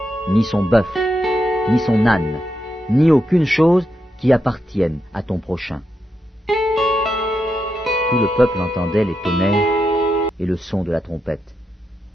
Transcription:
Already playing: C#5
0.96 F#4
1.24 A4
6.49 A4
6.77 C#5
7.06 E5
7.86 B4
9.25 E4
9.53 G#4

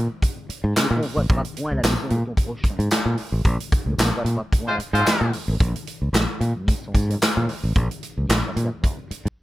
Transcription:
0.22 kick, closed hi-hat
0.49 muted fingered electric bass stroke, closed hi-hat
0.64 G#2
0.76 snare, clap, closed hi-hat, tambourine
0.91 A#2
1.02 open hi-hat
1.17 A1
1.29 A#1, kick, closed hi-hat
1.45 closed hi-hat
1.57 closed hi-hat
1.71 C#2
1.83 A#1, snare, clap, closed hi-hat, tambourine
2.10 A#2, closed hi-hat
2.37 kick, closed hi-hat
2.64 muted fingered electric bass stroke, kick, closed hi-hat
2.79 G#2, closed hi-hat
2.91 snare, clap, closed hi-hat, tambourine
3.06 A#2
3.18 open hi-hat
3.32 A1
3.45 A#1, kick, closed hi-hat
3.60 closed hi-hat
3.72 kick, closed hi-hat
3.86 C#2
3.98 A#1, snare, clap, closed hi-hat, tambourine
4.25 A#2, closed hi-hat
4.53 kick, closed hi-hat
4.68 G#3 F4 C5
4.79 muted fingered electric bass stroke, closed hi-hat
4.93 G#2 G#3 F4 C5, closed hi-hat
5.06 snare, clap, closed hi-hat, tambourine
5.21 A#2
5.33 open hi-hat
5.48 A1
5.60 A#1, kick, closed hi-hat
5.76 closed hi-hat
5.87 closed hi-hat
6.02 C#2
6.13 A#1, snare, clap, closed hi-hat, tambourine
6.41 A#2, closed hi-hat
6.68 kick, closed hi-hat
6.94 G#2, kick, closed hi-hat
7.10 closed hi-hat
7.22 snare, clap, closed hi-hat, tambourine
7.37 A#2
7.49 open hi-hat
7.64 A1
7.76 A#1, kick, closed hi-hat
7.91 closed hi-hat
8.03 closed hi-hat
8.18 C#2
8.29 A#1, snare, clap, closed hi-hat, tambourine
8.56 A#2, closed hi-hat
8.84 kick, closed hi-hat
9.11 muted fingered electric bass stroke, closed hi-hat

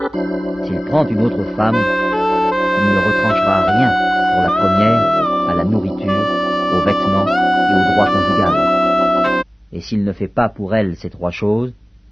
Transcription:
0.13 F#3 D4 E4 C5
1.73 C5
2.14 A4
2.52 C5
3.31 E5
3.69 F#5
4.48 E5
4.84 D#3 G3 C#4 F4
5.24 F#3 C4 D4 E4 D5
6.09 D5
6.86 D5
7.27 F#5
8.08 D5
8.46 E5
9.27 C5

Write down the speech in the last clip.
S'il prend une autre femme, il ne retranchera rien pour la première à la nourriture, aux vêtements et au droit conjugal. Et s'il ne fait pas pour elle ces trois choses,